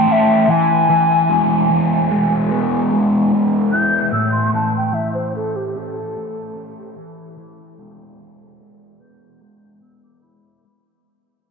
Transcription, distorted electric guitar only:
0.00 0.48 E3 medium
0.00 0.48 A3 medium
0.00 0.75 E4 medium
0.08 0.48 C#4 medium
0.48 0.89 E3 medium
0.90 1.70 E3 medium
1.29 2.10 G#3 medium
1.70 4.53 E3 medium
2.11 2.90 G#3 medium
2.50 3.32 B3 medium
2.91 4.13 G#3 medium
3.33 4.13 B3 medium
3.73 7.23 E4 medium
4.12 6.15 A2 medium
4.53 4.92 E3 medium
4.93 6.96 E3 medium
5.34 6.15 A3 medium
5.75 6.55 C#4 medium
6.16 6.97 A3 medium
6.56 6.97 C#4 medium
6.96 7.36 E3 medium
7.37 8.19 E3 medium
7.79 8.59 G#3 medium
8.21 10.23 E3 medium
8.61 9.40 G#3 medium
9.00 9.80 B3 medium
9.41 10.63 G#3 medium
9.81 10.63 B3 medium
10.23 10.63 E4 medium

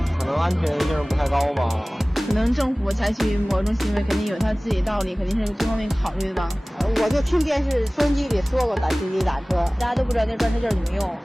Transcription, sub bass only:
0.00 0.25 E2 loud
0.36 0.70 E2 loud
0.81 1.03 C#2 medium
1.11 1.46 D2 loud
1.56 1.79 E2 medium
2.01 2.13 D2 medium
2.31 2.65 B1 loud
2.77 3.10 B1 loud
3.21 3.43 A1 loud
3.51 3.98 B1 loud
3.96 4.19 C#2 medium
4.41 4.53 B1 medium
4.71 5.05 F#1 loud
5.17 5.50 F#1 loud
5.61 5.83 E1 medium
5.91 6.26 F#1 loud
6.37 6.59 G1 medium
6.81 6.93 F#1 loud
7.11 7.45 B1 loud
7.57 7.90 B1 loud
8.01 8.23 A1 loud
8.31 8.66 B1 loud
8.76 8.99 C#2 medium
9.21 9.33 B1 medium
9.51 9.85 B1 loud
9.96 10.30 B1 medium
10.40 10.63 A1 loud
10.71 11.06 B1 medium

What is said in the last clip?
可能安全性不太高吧。可能政府采取某种行为，肯定有他自己道理，肯定是多方面考虑的吧。我就听电视收音机里说过打滴滴打车，大家都不知道那专车证怎么用。